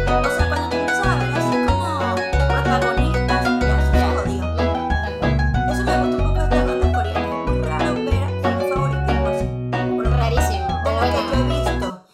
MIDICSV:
0, 0, Header, 1, 6, 480
1, 0, Start_track
1, 0, Key_signature, 5, "major"
1, 0, Tempo, 321888
1, 588, Time_signature, 4, 2, 24, 8
1, 17753, End_track
2, 0, Start_track
2, 0, Title_t, "Mandolin"
2, 0, Program_c, 0, 25
2, 114, Note_on_c, 0, 75, 96
2, 351, Note_off_c, 0, 75, 0
2, 353, Note_on_c, 0, 78, 100
2, 579, Note_off_c, 0, 78, 0
2, 585, Note_on_c, 0, 80, 90
2, 826, Note_off_c, 0, 80, 0
2, 838, Note_on_c, 0, 82, 102
2, 1058, Note_off_c, 0, 82, 0
2, 1064, Note_on_c, 0, 80, 92
2, 1306, Note_off_c, 0, 80, 0
2, 1312, Note_on_c, 0, 78, 116
2, 1533, Note_off_c, 0, 78, 0
2, 1539, Note_on_c, 0, 80, 110
2, 1783, Note_off_c, 0, 80, 0
2, 1794, Note_on_c, 0, 71, 76
2, 2016, Note_on_c, 0, 76, 82
2, 2019, Note_off_c, 0, 71, 0
2, 2258, Note_off_c, 0, 76, 0
2, 2264, Note_on_c, 0, 80, 93
2, 2494, Note_off_c, 0, 80, 0
2, 2507, Note_on_c, 0, 82, 96
2, 3183, Note_off_c, 0, 82, 0
2, 3233, Note_on_c, 0, 80, 116
2, 3458, Note_off_c, 0, 80, 0
2, 3473, Note_on_c, 0, 78, 98
2, 3710, Note_off_c, 0, 78, 0
2, 3724, Note_on_c, 0, 70, 83
2, 3944, Note_off_c, 0, 70, 0
2, 3951, Note_on_c, 0, 73, 75
2, 4189, Note_off_c, 0, 73, 0
2, 4199, Note_on_c, 0, 78, 113
2, 4421, Note_off_c, 0, 78, 0
2, 4434, Note_on_c, 0, 75, 60
2, 4671, Note_off_c, 0, 75, 0
2, 4680, Note_on_c, 0, 78, 88
2, 4892, Note_off_c, 0, 78, 0
2, 4898, Note_on_c, 0, 80, 97
2, 5138, Note_off_c, 0, 80, 0
2, 5144, Note_on_c, 0, 77, 110
2, 5374, Note_off_c, 0, 77, 0
2, 5381, Note_on_c, 0, 78, 101
2, 6168, Note_off_c, 0, 78, 0
2, 17753, End_track
3, 0, Start_track
3, 0, Title_t, "Mandolin"
3, 0, Program_c, 1, 25
3, 102, Note_on_c, 1, 59, 91
3, 108, Note_on_c, 1, 66, 86
3, 110, Note_on_c, 1, 75, 93
3, 117, Note_on_c, 1, 83, 98
3, 244, Note_off_c, 1, 59, 0
3, 246, Note_off_c, 1, 66, 0
3, 248, Note_off_c, 1, 75, 0
3, 251, Note_off_c, 1, 83, 0
3, 1056, Note_on_c, 1, 59, 88
3, 1062, Note_on_c, 1, 64, 92
3, 1066, Note_on_c, 1, 71, 102
3, 1070, Note_on_c, 1, 80, 105
3, 1200, Note_off_c, 1, 59, 0
3, 1203, Note_off_c, 1, 64, 0
3, 1206, Note_off_c, 1, 71, 0
3, 1207, Note_off_c, 1, 80, 0
3, 2019, Note_on_c, 1, 59, 78
3, 2025, Note_on_c, 1, 64, 84
3, 2030, Note_on_c, 1, 71, 85
3, 2035, Note_on_c, 1, 80, 89
3, 2162, Note_off_c, 1, 59, 0
3, 2165, Note_off_c, 1, 64, 0
3, 2167, Note_off_c, 1, 71, 0
3, 2170, Note_off_c, 1, 80, 0
3, 2983, Note_on_c, 1, 58, 90
3, 2988, Note_on_c, 1, 66, 96
3, 2991, Note_on_c, 1, 73, 105
3, 2997, Note_on_c, 1, 78, 104
3, 3124, Note_off_c, 1, 58, 0
3, 3126, Note_off_c, 1, 66, 0
3, 3128, Note_off_c, 1, 73, 0
3, 3131, Note_off_c, 1, 78, 0
3, 3948, Note_on_c, 1, 58, 77
3, 3955, Note_on_c, 1, 66, 85
3, 3959, Note_on_c, 1, 73, 94
3, 3963, Note_on_c, 1, 78, 110
3, 4086, Note_off_c, 1, 58, 0
3, 4090, Note_off_c, 1, 66, 0
3, 4092, Note_off_c, 1, 73, 0
3, 4094, Note_off_c, 1, 78, 0
3, 4906, Note_on_c, 1, 59, 93
3, 4914, Note_on_c, 1, 66, 99
3, 4916, Note_on_c, 1, 75, 93
3, 4920, Note_on_c, 1, 83, 100
3, 5045, Note_off_c, 1, 59, 0
3, 5049, Note_off_c, 1, 66, 0
3, 5050, Note_off_c, 1, 75, 0
3, 5052, Note_off_c, 1, 83, 0
3, 5865, Note_on_c, 1, 59, 88
3, 5867, Note_on_c, 1, 66, 90
3, 5876, Note_on_c, 1, 75, 94
3, 5878, Note_on_c, 1, 83, 101
3, 6005, Note_off_c, 1, 59, 0
3, 6006, Note_off_c, 1, 66, 0
3, 6010, Note_off_c, 1, 75, 0
3, 6011, Note_off_c, 1, 83, 0
3, 6593, Note_on_c, 1, 75, 87
3, 6818, Note_off_c, 1, 75, 0
3, 6825, Note_on_c, 1, 76, 79
3, 7066, Note_off_c, 1, 76, 0
3, 7076, Note_on_c, 1, 79, 84
3, 7300, Note_off_c, 1, 79, 0
3, 7308, Note_on_c, 1, 80, 101
3, 7548, Note_off_c, 1, 80, 0
3, 7554, Note_on_c, 1, 71, 80
3, 7779, Note_off_c, 1, 71, 0
3, 7786, Note_on_c, 1, 76, 88
3, 8027, Note_off_c, 1, 76, 0
3, 8035, Note_on_c, 1, 80, 113
3, 8259, Note_off_c, 1, 80, 0
3, 8265, Note_on_c, 1, 78, 94
3, 8506, Note_off_c, 1, 78, 0
3, 8513, Note_on_c, 1, 80, 100
3, 8738, Note_off_c, 1, 80, 0
3, 8753, Note_on_c, 1, 78, 96
3, 8990, Note_off_c, 1, 78, 0
3, 9002, Note_on_c, 1, 76, 89
3, 9223, Note_off_c, 1, 76, 0
3, 9229, Note_on_c, 1, 75, 85
3, 9468, Note_off_c, 1, 75, 0
3, 9475, Note_on_c, 1, 66, 64
3, 9699, Note_off_c, 1, 66, 0
3, 9708, Note_on_c, 1, 71, 69
3, 9947, Note_off_c, 1, 71, 0
3, 9953, Note_on_c, 1, 75, 95
3, 10178, Note_off_c, 1, 75, 0
3, 10191, Note_on_c, 1, 76, 94
3, 10336, Note_off_c, 1, 76, 0
3, 10342, Note_on_c, 1, 78, 95
3, 10497, Note_off_c, 1, 78, 0
3, 10503, Note_on_c, 1, 76, 84
3, 10659, Note_off_c, 1, 76, 0
3, 10660, Note_on_c, 1, 75, 95
3, 10903, Note_off_c, 1, 75, 0
3, 10911, Note_on_c, 1, 73, 88
3, 11136, Note_off_c, 1, 73, 0
3, 11142, Note_on_c, 1, 71, 83
3, 11379, Note_off_c, 1, 71, 0
3, 11385, Note_on_c, 1, 70, 96
3, 11612, Note_off_c, 1, 70, 0
3, 11618, Note_on_c, 1, 71, 106
3, 11862, Note_off_c, 1, 71, 0
3, 11868, Note_on_c, 1, 69, 93
3, 12095, Note_off_c, 1, 69, 0
3, 12104, Note_on_c, 1, 70, 78
3, 12341, Note_off_c, 1, 70, 0
3, 12347, Note_on_c, 1, 71, 81
3, 12575, Note_off_c, 1, 71, 0
3, 12583, Note_on_c, 1, 73, 82
3, 12819, Note_off_c, 1, 73, 0
3, 12825, Note_on_c, 1, 74, 100
3, 13053, Note_off_c, 1, 74, 0
3, 13060, Note_on_c, 1, 73, 88
3, 13303, Note_off_c, 1, 73, 0
3, 13308, Note_on_c, 1, 66, 76
3, 13535, Note_off_c, 1, 66, 0
3, 13542, Note_on_c, 1, 70, 72
3, 13784, Note_off_c, 1, 70, 0
3, 13796, Note_on_c, 1, 75, 85
3, 14456, Note_off_c, 1, 75, 0
3, 14985, Note_on_c, 1, 75, 89
3, 15225, Note_off_c, 1, 75, 0
3, 15228, Note_on_c, 1, 76, 99
3, 15455, Note_off_c, 1, 76, 0
3, 15464, Note_on_c, 1, 78, 85
3, 15704, Note_off_c, 1, 78, 0
3, 15712, Note_on_c, 1, 79, 101
3, 15936, Note_off_c, 1, 79, 0
3, 15942, Note_on_c, 1, 80, 98
3, 16182, Note_off_c, 1, 80, 0
3, 16188, Note_on_c, 1, 82, 108
3, 16414, Note_off_c, 1, 82, 0
3, 16420, Note_on_c, 1, 83, 94
3, 16658, Note_off_c, 1, 83, 0
3, 16664, Note_on_c, 1, 84, 104
3, 16892, Note_off_c, 1, 84, 0
3, 16899, Note_on_c, 1, 83, 101
3, 17142, Note_off_c, 1, 83, 0
3, 17149, Note_on_c, 1, 76, 83
3, 17375, Note_off_c, 1, 76, 0
3, 17385, Note_on_c, 1, 80, 92
3, 17620, Note_off_c, 1, 80, 0
3, 17626, Note_on_c, 1, 83, 108
3, 17753, Note_off_c, 1, 83, 0
3, 17753, End_track
4, 0, Start_track
4, 0, Title_t, "Five-string banjo"
4, 0, Program_c, 2, 105
4, 0, Note_on_c, 2, 66, 63
4, 0, Note_on_c, 2, 71, 58
4, 108, Note_on_c, 2, 63, 71
4, 309, Note_off_c, 2, 66, 0
4, 338, Note_off_c, 2, 71, 0
4, 356, Note_on_c, 2, 71, 56
4, 587, Note_off_c, 2, 63, 0
4, 587, Note_off_c, 2, 71, 0
4, 588, Note_on_c, 2, 59, 82
4, 830, Note_on_c, 2, 64, 63
4, 1044, Note_off_c, 2, 59, 0
4, 1062, Note_on_c, 2, 59, 59
4, 1296, Note_off_c, 2, 64, 0
4, 1314, Note_on_c, 2, 64, 63
4, 1527, Note_off_c, 2, 59, 0
4, 1545, Note_on_c, 2, 59, 66
4, 1796, Note_on_c, 2, 68, 57
4, 1979, Note_off_c, 2, 64, 0
4, 2027, Note_on_c, 2, 64, 66
4, 2224, Note_off_c, 2, 59, 0
4, 2277, Note_on_c, 2, 71, 59
4, 2460, Note_off_c, 2, 68, 0
4, 2503, Note_on_c, 2, 61, 85
4, 2506, Note_off_c, 2, 64, 0
4, 2507, Note_off_c, 2, 71, 0
4, 2756, Note_on_c, 2, 66, 56
4, 2967, Note_off_c, 2, 66, 0
4, 2985, Note_on_c, 2, 66, 54
4, 3183, Note_off_c, 2, 61, 0
4, 3221, Note_off_c, 2, 66, 0
4, 3239, Note_on_c, 2, 66, 62
4, 3470, Note_on_c, 2, 59, 64
4, 3572, Note_off_c, 2, 59, 0
4, 3572, Note_on_c, 2, 61, 70
4, 3703, Note_off_c, 2, 66, 0
4, 3721, Note_on_c, 2, 66, 59
4, 3938, Note_off_c, 2, 66, 0
4, 3950, Note_off_c, 2, 61, 0
4, 3956, Note_on_c, 2, 66, 61
4, 4187, Note_off_c, 2, 66, 0
4, 4204, Note_on_c, 2, 66, 58
4, 4431, Note_off_c, 2, 66, 0
4, 4434, Note_on_c, 2, 59, 80
4, 4684, Note_on_c, 2, 71, 58
4, 4911, Note_on_c, 2, 66, 61
4, 5109, Note_off_c, 2, 59, 0
4, 5162, Note_on_c, 2, 59, 73
4, 5344, Note_off_c, 2, 71, 0
4, 5391, Note_on_c, 2, 71, 65
4, 5587, Note_off_c, 2, 66, 0
4, 5640, Note_on_c, 2, 63, 57
4, 5823, Note_off_c, 2, 59, 0
4, 5870, Note_on_c, 2, 66, 66
4, 6067, Note_off_c, 2, 71, 0
4, 6118, Note_on_c, 2, 71, 60
4, 6302, Note_off_c, 2, 63, 0
4, 6348, Note_off_c, 2, 66, 0
4, 6348, Note_off_c, 2, 71, 0
4, 6838, Note_on_c, 2, 59, 67
4, 6846, Note_on_c, 2, 64, 62
4, 6847, Note_on_c, 2, 68, 60
4, 6941, Note_off_c, 2, 59, 0
4, 6944, Note_off_c, 2, 64, 0
4, 6946, Note_off_c, 2, 68, 0
4, 7795, Note_on_c, 2, 59, 74
4, 7804, Note_on_c, 2, 64, 70
4, 7804, Note_on_c, 2, 68, 70
4, 7900, Note_off_c, 2, 59, 0
4, 7903, Note_off_c, 2, 64, 0
4, 7904, Note_off_c, 2, 68, 0
4, 8756, Note_on_c, 2, 59, 65
4, 8763, Note_on_c, 2, 63, 61
4, 8765, Note_on_c, 2, 66, 57
4, 8860, Note_off_c, 2, 59, 0
4, 8863, Note_off_c, 2, 63, 0
4, 8864, Note_off_c, 2, 66, 0
4, 9713, Note_on_c, 2, 59, 75
4, 9724, Note_on_c, 2, 63, 74
4, 9724, Note_on_c, 2, 66, 70
4, 9819, Note_off_c, 2, 59, 0
4, 9822, Note_off_c, 2, 63, 0
4, 9824, Note_off_c, 2, 66, 0
4, 10671, Note_on_c, 2, 59, 63
4, 10678, Note_on_c, 2, 64, 64
4, 10679, Note_on_c, 2, 68, 66
4, 10778, Note_off_c, 2, 59, 0
4, 10779, Note_off_c, 2, 64, 0
4, 10781, Note_off_c, 2, 68, 0
4, 11631, Note_on_c, 2, 59, 81
4, 11639, Note_on_c, 2, 64, 77
4, 11643, Note_on_c, 2, 68, 74
4, 11737, Note_off_c, 2, 59, 0
4, 11739, Note_off_c, 2, 64, 0
4, 11743, Note_off_c, 2, 68, 0
4, 12585, Note_on_c, 2, 61, 61
4, 12595, Note_on_c, 2, 66, 61
4, 12596, Note_off_c, 2, 66, 0
4, 12596, Note_on_c, 2, 66, 67
4, 12626, Note_off_c, 2, 66, 0
4, 12695, Note_off_c, 2, 61, 0
4, 13547, Note_on_c, 2, 61, 78
4, 13554, Note_on_c, 2, 66, 74
4, 13556, Note_off_c, 2, 66, 0
4, 13556, Note_on_c, 2, 66, 73
4, 13655, Note_off_c, 2, 61, 0
4, 13659, Note_off_c, 2, 66, 0
4, 14506, Note_on_c, 2, 59, 65
4, 14514, Note_on_c, 2, 63, 57
4, 14518, Note_on_c, 2, 66, 64
4, 14615, Note_off_c, 2, 59, 0
4, 14617, Note_off_c, 2, 63, 0
4, 14620, Note_off_c, 2, 66, 0
4, 15467, Note_on_c, 2, 59, 75
4, 15479, Note_on_c, 2, 63, 80
4, 15480, Note_on_c, 2, 66, 72
4, 15576, Note_off_c, 2, 59, 0
4, 15578, Note_off_c, 2, 63, 0
4, 15581, Note_off_c, 2, 66, 0
4, 16428, Note_on_c, 2, 59, 65
4, 16432, Note_on_c, 2, 64, 59
4, 16436, Note_on_c, 2, 68, 61
4, 16535, Note_off_c, 2, 59, 0
4, 16537, Note_off_c, 2, 64, 0
4, 16539, Note_off_c, 2, 68, 0
4, 17389, Note_on_c, 2, 59, 76
4, 17396, Note_on_c, 2, 64, 81
4, 17399, Note_on_c, 2, 68, 78
4, 17496, Note_off_c, 2, 59, 0
4, 17497, Note_off_c, 2, 64, 0
4, 17501, Note_off_c, 2, 68, 0
4, 17753, End_track
5, 0, Start_track
5, 0, Title_t, "Steel-string acoustic guitar"
5, 0, Program_c, 3, 25
5, 0, Note_on_c, 3, 42, 88
5, 86, Note_on_c, 3, 54, 93
5, 99, Note_on_c, 3, 59, 86
5, 109, Note_on_c, 3, 63, 97
5, 118, Note_on_c, 3, 66, 100
5, 535, Note_off_c, 3, 42, 0
5, 553, Note_off_c, 3, 54, 0
5, 560, Note_off_c, 3, 59, 0
5, 564, Note_off_c, 3, 63, 0
5, 569, Note_off_c, 3, 66, 0
5, 577, Note_on_c, 3, 40, 86
5, 1051, Note_on_c, 3, 52, 95
5, 1060, Note_on_c, 3, 56, 99
5, 1070, Note_on_c, 3, 59, 88
5, 1078, Note_on_c, 3, 64, 101
5, 1284, Note_off_c, 3, 64, 0
5, 1297, Note_off_c, 3, 52, 0
5, 1301, Note_off_c, 3, 56, 0
5, 1302, Note_on_c, 3, 64, 57
5, 1306, Note_off_c, 3, 59, 0
5, 1495, Note_off_c, 3, 40, 0
5, 1531, Note_off_c, 3, 64, 0
5, 1541, Note_on_c, 3, 47, 101
5, 2006, Note_on_c, 3, 52, 91
5, 2016, Note_on_c, 3, 56, 100
5, 2023, Note_on_c, 3, 59, 106
5, 2034, Note_on_c, 3, 64, 105
5, 2249, Note_off_c, 3, 64, 0
5, 2254, Note_off_c, 3, 52, 0
5, 2259, Note_off_c, 3, 56, 0
5, 2263, Note_off_c, 3, 59, 0
5, 2267, Note_on_c, 3, 64, 59
5, 2294, Note_on_c, 3, 59, 46
5, 2457, Note_off_c, 3, 47, 0
5, 2493, Note_off_c, 3, 64, 0
5, 2500, Note_on_c, 3, 42, 86
5, 2507, Note_off_c, 3, 59, 0
5, 2972, Note_on_c, 3, 54, 86
5, 2983, Note_on_c, 3, 58, 89
5, 2993, Note_on_c, 3, 61, 93
5, 3001, Note_on_c, 3, 66, 102
5, 3209, Note_off_c, 3, 66, 0
5, 3217, Note_off_c, 3, 54, 0
5, 3223, Note_off_c, 3, 58, 0
5, 3227, Note_on_c, 3, 66, 51
5, 3228, Note_off_c, 3, 61, 0
5, 3253, Note_on_c, 3, 61, 48
5, 3416, Note_off_c, 3, 42, 0
5, 3453, Note_off_c, 3, 66, 0
5, 3466, Note_off_c, 3, 61, 0
5, 3466, Note_on_c, 3, 49, 94
5, 3935, Note_on_c, 3, 54, 91
5, 3951, Note_on_c, 3, 58, 87
5, 3960, Note_on_c, 3, 61, 99
5, 3967, Note_on_c, 3, 66, 98
5, 4173, Note_off_c, 3, 66, 0
5, 4179, Note_off_c, 3, 54, 0
5, 4187, Note_off_c, 3, 58, 0
5, 4191, Note_off_c, 3, 61, 0
5, 4191, Note_on_c, 3, 66, 69
5, 4215, Note_on_c, 3, 61, 53
5, 4380, Note_off_c, 3, 49, 0
5, 4415, Note_off_c, 3, 66, 0
5, 4427, Note_off_c, 3, 61, 0
5, 4432, Note_on_c, 3, 47, 85
5, 4899, Note_on_c, 3, 54, 92
5, 4911, Note_on_c, 3, 59, 90
5, 4921, Note_on_c, 3, 63, 83
5, 4927, Note_on_c, 3, 66, 107
5, 5130, Note_off_c, 3, 66, 0
5, 5141, Note_off_c, 3, 54, 0
5, 5147, Note_off_c, 3, 59, 0
5, 5148, Note_on_c, 3, 66, 58
5, 5152, Note_off_c, 3, 63, 0
5, 5179, Note_on_c, 3, 63, 48
5, 5343, Note_off_c, 3, 47, 0
5, 5373, Note_off_c, 3, 66, 0
5, 5389, Note_off_c, 3, 63, 0
5, 5391, Note_on_c, 3, 42, 95
5, 5856, Note_on_c, 3, 54, 88
5, 5867, Note_on_c, 3, 59, 95
5, 5877, Note_on_c, 3, 63, 94
5, 5887, Note_on_c, 3, 66, 94
5, 6094, Note_off_c, 3, 66, 0
5, 6099, Note_off_c, 3, 54, 0
5, 6105, Note_off_c, 3, 59, 0
5, 6110, Note_off_c, 3, 63, 0
5, 6112, Note_on_c, 3, 66, 62
5, 6141, Note_on_c, 3, 63, 50
5, 6302, Note_off_c, 3, 42, 0
5, 6336, Note_off_c, 3, 66, 0
5, 6348, Note_on_c, 3, 40, 87
5, 6350, Note_off_c, 3, 63, 0
5, 6822, Note_on_c, 3, 52, 93
5, 6831, Note_on_c, 3, 56, 88
5, 6842, Note_on_c, 3, 59, 96
5, 6847, Note_on_c, 3, 64, 94
5, 7060, Note_off_c, 3, 64, 0
5, 7062, Note_off_c, 3, 52, 0
5, 7067, Note_off_c, 3, 56, 0
5, 7072, Note_off_c, 3, 59, 0
5, 7078, Note_on_c, 3, 64, 52
5, 7106, Note_on_c, 3, 59, 47
5, 7260, Note_off_c, 3, 40, 0
5, 7298, Note_off_c, 3, 64, 0
5, 7309, Note_on_c, 3, 44, 95
5, 7312, Note_off_c, 3, 59, 0
5, 7764, Note_off_c, 3, 44, 0
5, 7792, Note_on_c, 3, 46, 90
5, 8245, Note_off_c, 3, 46, 0
5, 8275, Note_on_c, 3, 47, 88
5, 8741, Note_on_c, 3, 54, 85
5, 8752, Note_on_c, 3, 59, 91
5, 8761, Note_on_c, 3, 63, 101
5, 8771, Note_on_c, 3, 66, 103
5, 8965, Note_off_c, 3, 66, 0
5, 8982, Note_off_c, 3, 54, 0
5, 8983, Note_on_c, 3, 66, 56
5, 8987, Note_off_c, 3, 59, 0
5, 8992, Note_off_c, 3, 63, 0
5, 9013, Note_on_c, 3, 63, 48
5, 9184, Note_off_c, 3, 47, 0
5, 9211, Note_off_c, 3, 66, 0
5, 9226, Note_off_c, 3, 63, 0
5, 9226, Note_on_c, 3, 42, 96
5, 9698, Note_on_c, 3, 54, 94
5, 9705, Note_on_c, 3, 59, 96
5, 9715, Note_on_c, 3, 63, 97
5, 9724, Note_on_c, 3, 66, 101
5, 10139, Note_off_c, 3, 42, 0
5, 10159, Note_off_c, 3, 54, 0
5, 10161, Note_off_c, 3, 59, 0
5, 10167, Note_off_c, 3, 63, 0
5, 10171, Note_off_c, 3, 66, 0
5, 10181, Note_on_c, 3, 40, 96
5, 10653, Note_on_c, 3, 52, 88
5, 10663, Note_on_c, 3, 56, 95
5, 10674, Note_on_c, 3, 59, 92
5, 10680, Note_on_c, 3, 64, 99
5, 11096, Note_off_c, 3, 40, 0
5, 11116, Note_off_c, 3, 52, 0
5, 11121, Note_off_c, 3, 56, 0
5, 11126, Note_off_c, 3, 59, 0
5, 11129, Note_off_c, 3, 64, 0
5, 11139, Note_on_c, 3, 47, 94
5, 11620, Note_on_c, 3, 40, 100
5, 12055, Note_off_c, 3, 47, 0
5, 12079, Note_off_c, 3, 40, 0
5, 12099, Note_on_c, 3, 42, 96
5, 12564, Note_on_c, 3, 54, 91
5, 12578, Note_on_c, 3, 58, 97
5, 12589, Note_on_c, 3, 61, 87
5, 12594, Note_on_c, 3, 66, 107
5, 12800, Note_off_c, 3, 66, 0
5, 12812, Note_off_c, 3, 54, 0
5, 12818, Note_on_c, 3, 66, 57
5, 12819, Note_off_c, 3, 58, 0
5, 12825, Note_off_c, 3, 61, 0
5, 12845, Note_on_c, 3, 61, 46
5, 13015, Note_off_c, 3, 42, 0
5, 13047, Note_off_c, 3, 66, 0
5, 13061, Note_off_c, 3, 61, 0
5, 13061, Note_on_c, 3, 49, 92
5, 13536, Note_on_c, 3, 54, 100
5, 13550, Note_on_c, 3, 58, 86
5, 13557, Note_on_c, 3, 61, 101
5, 13566, Note_on_c, 3, 66, 103
5, 13976, Note_off_c, 3, 49, 0
5, 13997, Note_off_c, 3, 54, 0
5, 14004, Note_off_c, 3, 58, 0
5, 14007, Note_off_c, 3, 61, 0
5, 14012, Note_off_c, 3, 66, 0
5, 14024, Note_on_c, 3, 47, 86
5, 14498, Note_on_c, 3, 54, 93
5, 14506, Note_on_c, 3, 59, 88
5, 14518, Note_on_c, 3, 63, 96
5, 14527, Note_on_c, 3, 66, 98
5, 14729, Note_off_c, 3, 66, 0
5, 14739, Note_off_c, 3, 54, 0
5, 14743, Note_off_c, 3, 59, 0
5, 14747, Note_on_c, 3, 66, 52
5, 14749, Note_off_c, 3, 63, 0
5, 14774, Note_on_c, 3, 63, 50
5, 14937, Note_off_c, 3, 47, 0
5, 14972, Note_off_c, 3, 66, 0
5, 14985, Note_off_c, 3, 63, 0
5, 14985, Note_on_c, 3, 44, 94
5, 15441, Note_off_c, 3, 44, 0
5, 15462, Note_on_c, 3, 42, 99
5, 15920, Note_off_c, 3, 42, 0
5, 15943, Note_on_c, 3, 40, 79
5, 16409, Note_on_c, 3, 52, 86
5, 16419, Note_on_c, 3, 56, 105
5, 16427, Note_on_c, 3, 59, 95
5, 16439, Note_on_c, 3, 64, 97
5, 16638, Note_off_c, 3, 64, 0
5, 16654, Note_off_c, 3, 52, 0
5, 16656, Note_on_c, 3, 64, 56
5, 16659, Note_off_c, 3, 56, 0
5, 16664, Note_off_c, 3, 59, 0
5, 16685, Note_on_c, 3, 59, 45
5, 16857, Note_off_c, 3, 40, 0
5, 16886, Note_off_c, 3, 64, 0
5, 16901, Note_off_c, 3, 59, 0
5, 16901, Note_on_c, 3, 47, 104
5, 17379, Note_on_c, 3, 40, 89
5, 17753, Note_off_c, 3, 40, 0
5, 17753, Note_off_c, 3, 47, 0
5, 17753, End_track
6, 0, Start_track
6, 0, Title_t, "Upright bass"
6, 0, Program_c, 4, 32
6, 0, Note_on_c, 4, 30, 86
6, 296, Note_off_c, 4, 30, 0
6, 583, Note_on_c, 4, 40, 99
6, 1255, Note_off_c, 4, 40, 0
6, 1544, Note_on_c, 4, 35, 86
6, 2215, Note_off_c, 4, 35, 0
6, 2509, Note_on_c, 4, 42, 94
6, 3179, Note_off_c, 4, 42, 0
6, 3468, Note_on_c, 4, 37, 83
6, 4138, Note_off_c, 4, 37, 0
6, 4426, Note_on_c, 4, 35, 97
6, 5097, Note_off_c, 4, 35, 0
6, 5386, Note_on_c, 4, 37, 81
6, 5794, Note_off_c, 4, 37, 0
6, 5859, Note_on_c, 4, 39, 84
6, 6270, Note_off_c, 4, 39, 0
6, 6342, Note_on_c, 4, 40, 106
6, 7014, Note_off_c, 4, 40, 0
6, 7306, Note_on_c, 4, 39, 85
6, 7714, Note_off_c, 4, 39, 0
6, 7781, Note_on_c, 4, 37, 86
6, 8191, Note_off_c, 4, 37, 0
6, 8260, Note_on_c, 4, 35, 94
6, 8932, Note_off_c, 4, 35, 0
6, 9220, Note_on_c, 4, 30, 84
6, 9892, Note_off_c, 4, 30, 0
6, 10178, Note_on_c, 4, 40, 100
6, 10851, Note_off_c, 4, 40, 0
6, 11135, Note_on_c, 4, 35, 91
6, 11809, Note_off_c, 4, 35, 0
6, 12097, Note_on_c, 4, 42, 102
6, 12770, Note_off_c, 4, 42, 0
6, 13057, Note_on_c, 4, 37, 84
6, 13730, Note_off_c, 4, 37, 0
6, 14022, Note_on_c, 4, 35, 91
6, 14693, Note_off_c, 4, 35, 0
6, 14982, Note_on_c, 4, 37, 86
6, 15390, Note_off_c, 4, 37, 0
6, 15458, Note_on_c, 4, 39, 81
6, 15868, Note_off_c, 4, 39, 0
6, 15936, Note_on_c, 4, 40, 97
6, 16609, Note_off_c, 4, 40, 0
6, 16891, Note_on_c, 4, 35, 89
6, 17566, Note_off_c, 4, 35, 0
6, 17753, End_track
0, 0, End_of_file